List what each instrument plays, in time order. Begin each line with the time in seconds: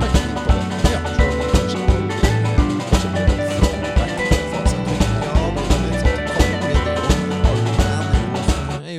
Already playing: upright bass B1
0.00 clean electric guitar D3 C4, steel-string acoustic guitar A3 B3 F#4, honky-tonk piano D5 F#5 A5, snare
0.07 snare
0.14 upright bass D2, steel-string acoustic guitar D3 A3 B3 F#4, clean electric guitar D3 B3, honky-tonk piano D5 F#5 B5, kick, snare, hi-hat pedal
0.35 clean electric guitar D3 B3, steel-string acoustic guitar A3 B3 F#4, honky-tonk piano D5 F#5 B5, snare
0.49 upright bass F#2, steel-string acoustic guitar D3 A3 B3 F#4, clean electric guitar D3 A3, honky-tonk piano D5 F#5 A5, kick, snare
0.60 snare
0.69 clean electric guitar D3 A3, steel-string acoustic guitar A3 B3 F#4, honky-tonk piano D5 F#5 B5, snare
0.77 snare
0.83 upright bass E2, steel-string acoustic guitar D3 A3 B3 F#4, clean electric guitar D3 B3, honky-tonk piano D5 F#5 B5, kick, snare, hi-hat pedal
1.04 clean electric guitar D3 B3, steel-string acoustic guitar A3 B3 F#4, honky-tonk piano D5 F#5 A5, snare
1.18 upright bass D2, steel-string acoustic guitar D3 A3 B3 F#4, clean electric guitar D3 C4 B4, honky-tonk piano D5 F#5 B5, kick, snare
1.29 snare
1.39 clean electric guitar D3 C4, steel-string acoustic guitar A3 B3 F#4, honky-tonk piano D5 F#5 A5, snare
1.47 snare
1.52 upright bass F#2, steel-string acoustic guitar D3 A3 B3 F#4, clean electric guitar D3 B3, honky-tonk piano D5 F#5 A5, kick, snare, hi-hat pedal
1.73 clean electric guitar D3 B3 F#4, steel-string acoustic guitar A3 B3 F#4, honky-tonk piano D5 F#5 A5, snare
1.88 steel-string acoustic guitar G2 D3 E3 G3 B3 E4, upright bass G2, clean electric guitar G2 D3, honky-tonk piano D5 G5 B5, kick, snare
2.08 clean electric guitar G2 D3 A4, steel-string acoustic guitar E3 G3 B3 E4, honky-tonk piano D5 G5 C#6, snare
2.16 snare
2.22 clean electric guitar G2 E3 A4, upright bass A2, steel-string acoustic guitar E3 G3 B3 E4, honky-tonk piano D5 G5 A5, kick, snare, hi-hat pedal
2.44 clean electric guitar G2 E3, steel-string acoustic guitar E3 G3 B3 E4, honky-tonk piano D5 G5 B5, snare
2.58 steel-string acoustic guitar G2 D3 E3 G3 B3 E4, clean electric guitar G2 F3 D4, upright bass B2, honky-tonk piano D5 G5 B5, kick, snare
2.68 snare
2.79 clean electric guitar G2 F3, steel-string acoustic guitar E3 G3 B3 E4, honky-tonk piano D5 G5 B5, snare
2.86 snare
2.92 upright bass F#2, clean electric guitar G2 E3, steel-string acoustic guitar E3 G3 B3 E4, honky-tonk piano D5 G5 B5, kick, snare, hi-hat pedal
3.13 clean electric guitar G2 E3 D5, steel-string acoustic guitar E3 G3 B3 E4, honky-tonk piano D5 G5 C#6, snare
3.27 steel-string acoustic guitar G2 D3 E3 G3 B3 E4, clean electric guitar G2 D3 B4, upright bass G2, honky-tonk piano D5 G5 B5, kick, snare
3.39 clean electric guitar D5
3.47 clean electric guitar G2 D3 D5, steel-string acoustic guitar E3 G3 B3 E4, honky-tonk piano D5 G5 D6, snare
3.56 snare
3.61 upright bass D2, clean electric guitar G2 E3 B4, steel-string acoustic guitar E3 G3 B3 E4, honky-tonk piano D5 G5 B5, kick, snare, hi-hat pedal
3.73 clean electric guitar D5
3.82 clean electric guitar G2 E3 D5, steel-string acoustic guitar E3 G3 B3 E4, honky-tonk piano D5 G5 B5, snare
3.95 upright bass E2, clean electric guitar G2 F3 B4, steel-string acoustic guitar G2 D3 E3 G3 B3 E4, honky-tonk piano D5 G5 B5, kick, snare
4.07 clean electric guitar D5, snare
4.16 clean electric guitar G2 F3 B4, steel-string acoustic guitar E3 G3 B3 E4, honky-tonk piano D5 G5 A5, muted upright bass stroke, snare
4.24 snare
4.30 upright bass D2, clean electric guitar G2 E3, steel-string acoustic guitar E3 G3 B3 E4, honky-tonk piano D5 G5 B5, kick, snare, hi-hat pedal
4.51 clean electric guitar G2 E3, steel-string acoustic guitar E3 G3 B3 E4, honky-tonk piano D5 G5 A5, snare
4.65 upright bass B1, steel-string acoustic guitar G2 D3 E3 G3 B3 E4, clean electric guitar G2 D3, honky-tonk piano D5 G5 B5, kick, snare
4.86 clean electric guitar G2 D3, steel-string acoustic guitar E3 G3 B3 E4, honky-tonk piano D5 G5 B5, snare
4.93 snare
5.00 upright bass A1, clean electric guitar G2 E3, steel-string acoustic guitar E3 G3 B3 E4, honky-tonk piano D5 G5 A5, kick, snare, hi-hat pedal
5.21 clean electric guitar G2 E3, steel-string acoustic guitar E3 G3 B3 E4, honky-tonk piano D5 G5 A5, muted upright bass stroke, snare
5.34 upright bass G1, steel-string acoustic guitar G2 D3 E3 G3 B3 E4, clean electric guitar G2 F3, honky-tonk piano D5 G5 A5, kick, snare
5.56 clean electric guitar G2 F3, steel-string acoustic guitar E3 G3 B3 E4, honky-tonk piano D5 G5 B5, snare
5.63 snare
5.70 upright bass B1, clean electric guitar G2 E3, steel-string acoustic guitar E3 G3 B3 E4, honky-tonk piano D5 G5 B5, kick, snare, hi-hat pedal
5.90 clean electric guitar G2 E3 D5, steel-string acoustic guitar E3 G3 B3 E4, honky-tonk piano D5 G5 B5, snare
6.04 upright bass D2, steel-string acoustic guitar D3 A3 B3 F#4, clean electric guitar D3 A3 B4, honky-tonk piano D5 F#5 A5, kick, snare
6.18 clean electric guitar D5
6.25 clean electric guitar D3 A3, steel-string acoustic guitar A3 B3 F#4, honky-tonk piano D5 F#5 A5, snare
6.30 clean electric guitar D5, snare
6.39 upright bass F#2, clean electric guitar D3 B3 B4, steel-string acoustic guitar D3 A3 B3 F#4, honky-tonk piano D5 F#5 A5, kick, snare, hi-hat pedal
6.53 clean electric guitar D5
6.60 clean electric guitar D3 B3 D5, steel-string acoustic guitar A3 B3 F#4, honky-tonk piano D5 F#5 B5, snare
6.74 upright bass E2, steel-string acoustic guitar D3 A3 B3 F#4, clean electric guitar D3 C4 B4, honky-tonk piano D5 F#5 A5, kick, snare
6.86 clean electric guitar D5
6.95 clean electric guitar D3 C4 A4, steel-string acoustic guitar A3 B3 F#4, honky-tonk piano D5 F#5 B5, snare
7.02 snare
7.09 upright bass F#2, clean electric guitar D3 B3, steel-string acoustic guitar A3 B3 F#4, honky-tonk piano D5 F#5 A5, kick, snare, hi-hat pedal
7.29 clean electric guitar D3 B3, steel-string acoustic guitar A3 B3 F#4, honky-tonk piano D5 F#5 A5, snare
7.44 steel-string acoustic guitar A2 E3 A3 C#4 F#4, upright bass A2, clean electric guitar A2 E3, honky-tonk piano C#5 E5 A5, kick, snare
7.54 snare
7.65 clean electric guitar A2 E3, steel-string acoustic guitar A3 C#4 F#4, honky-tonk piano C#5 E5 A5, snare
7.72 snare
7.78 upright bass G2, clean electric guitar A2 F#3, steel-string acoustic guitar E3 A3 C#4 F#4, honky-tonk piano C#5 E5 F#5, kick, snare, hi-hat pedal
8.00 clean electric guitar A2 F#3, steel-string acoustic guitar A3 C#4 F#4, honky-tonk piano C#5 E5 F#5, snare
8.12 upright bass F#2, steel-string acoustic guitar A2 E3 A3 C#4 F#4, clean electric guitar A2 G3, honky-tonk piano C#5 E5 F#5, kick, snare
8.34 clean electric guitar A2 G3, steel-string acoustic guitar A3 C#4 F#4, honky-tonk piano C#5 E5 A5, snare
8.41 snare
8.47 upright bass D2, clean electric guitar A2 F#3, steel-string acoustic guitar E3 A3 C#4 F#4, honky-tonk piano C#5 E5 A5, kick, snare, hi-hat pedal
8.68 clean electric guitar A2 F#3, steel-string acoustic guitar A3 C#4 F#4, honky-tonk piano C#5 E5 A5, snare